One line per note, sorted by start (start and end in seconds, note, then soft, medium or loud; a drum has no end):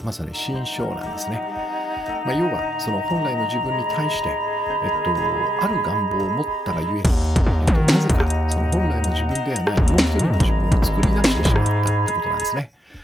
0.33 3.66 D#4 medium
0.33 7.01 D#5 medium
0.33 3.66 F#5 medium
0.33 7.01 A#5 medium
3.69 7.01 G#4 medium
3.69 7.01 B5 medium
7.05 7.35 D#2 loud
7.05 10.15 D#4 medium
7.05 12.59 D#5 medium
7.05 10.14 F#5 medium
7.05 12.59 A#5 medium
7.05 kick loud
7.05 closed hi-hat medium
7.05 crash loud
7.36 7.46 D#2 loud
7.36 kick loud
7.36 closed hi-hat medium
7.47 7.67 D#2 loud
7.67 8.08 D#3 loud
7.67 kick loud
7.67 closed hi-hat medium
7.88 finger snap medium
7.88 snare loud
7.88 closed hi-hat medium
8.09 9.31 D#2 loud
8.09 kick medium
8.09 closed hi-hat medium
8.20 cross-stick medium
8.30 closed hi-hat medium
8.52 closed hi-hat medium
8.72 closed hi-hat medium
9.04 closed hi-hat medium
9.35 closed hi-hat medium
9.56 closed hi-hat medium
9.67 cross-stick medium
9.77 10.21 D#2 loud
9.77 kick medium
9.88 closed hi-hat medium
9.98 finger snap medium
9.98 snare loud
9.98 closed hi-hat medium
10.19 10.31 F#3 loud
10.19 closed hi-hat medium
10.30 10.40 D#2 loud
10.40 10.70 G#1 loud
10.40 12.59 G#4 medium
10.40 12.59 B5 medium
10.40 kick loud
10.40 closed hi-hat medium
10.72 10.82 G#1 loud
10.72 kick loud
10.72 closed hi-hat medium
10.82 11.02 G#1 loud
11.03 11.36 G#1 loud
11.03 kick loud
11.03 closed hi-hat medium
11.24 finger snap medium
11.24 snare loud
11.24 closed hi-hat medium
11.35 11.45 D#2 loud
11.45 12.06 G#2 loud
11.45 kick medium
11.45 closed hi-hat medium
11.56 cross-stick medium
11.66 closed hi-hat medium
11.87 closed hi-hat medium
12.08 closed hi-hat medium
12.40 closed hi-hat medium